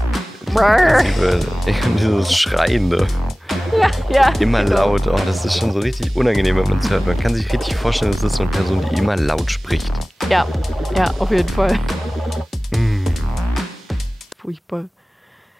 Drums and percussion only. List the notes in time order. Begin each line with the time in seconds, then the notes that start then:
0.15 snare, clap, closed hi-hat, ride
0.47 kick, snare
0.57 closed hi-hat, high tom, ride
0.68 kick, high tom
0.78 closed hi-hat
0.89 cross-stick, closed hi-hat, mid tom
0.99 kick, closed hi-hat, crash, ride
1.31 kick, cross-stick, closed hi-hat
1.41 closed hi-hat, ride
1.62 closed hi-hat
1.83 snare, clap, closed hi-hat, ride
1.94 cross-stick
2.25 closed hi-hat, ride
2.46 kick, closed hi-hat
2.57 closed hi-hat
2.67 kick, closed hi-hat, ride
2.99 kick, cross-stick, closed hi-hat
3.09 closed hi-hat, ride
3.30 closed hi-hat
3.51 snare, clap, closed hi-hat, ride
3.83 kick
3.93 closed hi-hat, ride
4.14 closed hi-hat
4.25 closed hi-hat
4.35 kick, closed hi-hat, ride
4.67 kick, cross-stick, closed hi-hat
4.77 closed hi-hat, ride
4.98 closed hi-hat
5.19 snare, clap, closed hi-hat, ride
5.30 cross-stick
5.61 closed hi-hat, ride
5.82 kick, closed hi-hat
5.93 closed hi-hat
6.03 kick, closed hi-hat, ride
6.35 kick, cross-stick, closed hi-hat
6.45 closed hi-hat, ride
6.66 closed hi-hat
6.87 snare, clap, closed hi-hat, ride
7.19 kick
7.29 closed hi-hat, ride
7.40 kick
7.50 closed hi-hat
7.61 cross-stick, closed hi-hat
7.71 kick, closed hi-hat, ride
8.03 kick, cross-stick, closed hi-hat
8.13 closed hi-hat, ride
8.33 closed hi-hat
8.54 snare, clap, closed hi-hat, ride
8.66 cross-stick
8.96 closed hi-hat, ride
9.17 kick, closed hi-hat
9.28 closed hi-hat
9.38 kick, closed hi-hat, ride
9.70 kick, cross-stick, closed hi-hat
9.80 closed hi-hat, ride
10.01 closed hi-hat
10.22 snare, clap, closed hi-hat, ride
10.54 kick
10.64 closed hi-hat, ride
10.85 closed hi-hat
10.96 closed hi-hat
11.06 kick, closed hi-hat, ride
11.38 kick, cross-stick, closed hi-hat
11.48 closed hi-hat, ride
11.69 closed hi-hat
11.90 snare, clap, closed hi-hat, ride
12.01 cross-stick
12.32 closed hi-hat, ride
12.53 kick, closed hi-hat
12.64 closed hi-hat
12.74 kick, closed hi-hat, ride
13.06 kick, cross-stick, closed hi-hat
13.16 closed hi-hat, ride
13.37 closed hi-hat
13.58 snare, clap, closed hi-hat, ride
13.90 kick, snare
14.00 closed hi-hat, ride
14.21 closed hi-hat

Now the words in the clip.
dieses, dieses Schreiende. Ja, ja. Immer genau. laut. Oh, das ist schon so richtig unangenehm, wenn man es hört. Man kann sich richtig vorstellen, das ist so eine Person, die immer laut spricht. Ja, ja, auf jeden Fall. Mm. Furchtbar.